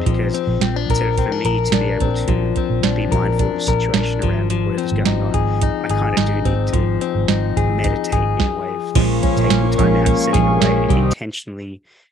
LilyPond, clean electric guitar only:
\new Staff \with { instrumentName = "Clean electric guitar" } { \time 4/4 \key bes \mixolydian \tempo 4 = 108 f8 c'8 c'16 d'16 bes'8 c'16 d'16 bes'8 d'8 c'8 | f8 c'8 d'8 bes'8 d'8 bes'8 d'8 f8 | f8 c'8 ees'8 aes'8 ees'8 aes'8 ees'8 c'8 | f8 c'8 ees'8 aes'8 ees'8 aes'8 r4 |
f8 des'8 bes8 des'8 bes8 aes'8 des'8 g8 | }